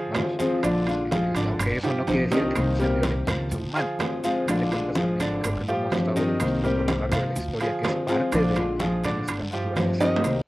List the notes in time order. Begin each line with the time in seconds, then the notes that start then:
Already playing: D3 F3 F4 G#4
0.14 D3 G#3 C4 F4, high conga, high timbale, low timbale, short guiro, maracas
0.39 F3 G#3 C4 F4 G#4, high conga, short guiro, maracas
0.63 A#1 D3 F3 G#3 D4 F4 D5, high conga, high timbale, long guiro, maracas
0.87 G#3 D4 F4, high conga, high timbale, maracas
1.11 F3 G#3 D4 F4 G#4, high conga, low timbale, short guiro, maracas
1.35 G#1 D3 D4 D5, high conga, high timbale, short guiro, maracas
1.59 G1, muted steel-string acoustic guitar stroke, high timbale, long guiro, maracas
1.71 G2
1.83 F3 F4 G4, high conga, high timbale, maracas
2.07 A#1 F3 C4 D4 G4, high conga, high timbale, short guiro, maracas
2.31 C2 D#3 F3 C4 D4 D#4 G4 D#5, low timbale, short guiro, maracas
2.55 C2 C3 D#3 A#3 C4 G4, high conga, high timbale, long guiro, maracas
2.79 D#3 G3 A#3 C4 G4 A#4, high conga, maracas
3.03 D#3 A#3 C4 G4, high conga, high timbale, low timbale, short guiro, maracas
3.27 C#2 F3 F4, high conga, low conga, high timbale, short guiro, maracas
3.51 D2, muted steel-string acoustic guitar stroke, high conga, low conga, long guiro, maracas
3.62 D3
3.75 F3 F4 G#4, high conga, high timbale, maracas
3.99 D3 G#3 C4 F4, high conga, high timbale, low timbale, short guiro, maracas
4.24 F3 G#3 C4 F4 G#4, short guiro, maracas
4.47 A#1 D3 F3 G#3 D4 F4 D5, high conga, high timbale, long guiro, maracas
4.71 G#3 D4 F4, high conga, high timbale, maracas
4.95 F3 G#3 D4 F4 G#4, high conga, low timbale, short guiro, maracas
5.19 G#1 D3 D4 D5, high conga, high timbale, short guiro, maracas
5.44 G1, muted steel-string acoustic guitar stroke, high conga, high timbale, long guiro, maracas
5.56 G2
5.68 F3 F4 G4, high conga, maracas
5.92 F3 C4 D4 G4, high conga, high timbale, low timbale, short guiro, maracas
6.16 D#3 F3 C4 D4 D#4 G4 D#5, high conga, short guiro, maracas
6.39 C2 C3 D#3 A#3 C4 G4, high conga, high timbale, long guiro, maracas
6.63 D#3 G3 A#3 C4 G4 A#4, high conga, maracas
6.88 D#3 A#3 C4 G4, high conga, high timbale, low timbale, short guiro, maracas
7.12 C3 F3 F4, high conga, low conga, high timbale, short guiro, maracas
7.35 D2, muted steel-string acoustic guitar stroke, high conga, long guiro, maracas
7.48 D3
7.60 F3 F4 G#4, high conga, high timbale, maracas
7.83 D3 G#3 C4 F4, high conga, high timbale, low timbale, short guiro, maracas
8.07 F3 G#3 C4 F4 G#4, short guiro, maracas
8.31 A#1 D3 F3 G#3 D4 F4 D5, high conga, high timbale, long guiro, maracas
8.56 G#3 D4 F4, high conga, high timbale, maracas
8.79 F3 G#3 D4 F4 G#4, high conga, low timbale, short guiro, maracas
9.04 A#2 D3 D4 D5, high conga, high timbale, short guiro, maracas
9.28 G1, muted steel-string acoustic guitar stroke, high conga, high timbale, long guiro, maracas
9.40 G2
9.52 F3 F4 G4, high conga, maracas
9.76 F3 C4 D4 G4, high conga, high timbale, low timbale, short guiro, maracas
10.00 D#3 F3 C4 D4 D#4 G4 D#5, high conga, high timbale, short guiro, maracas
10.16 low timbale
10.23 C2 C3 D#3 A#3 C4 G4, high conga, high timbale, long guiro, maracas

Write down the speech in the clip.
Vamos, eh, aunque eso no quiere decir que el ser violento no sea humano. Al final de cuentas también creo que lo hemos estado demostrando a lo largo de la historia que es parte de, de nuestra naturaleza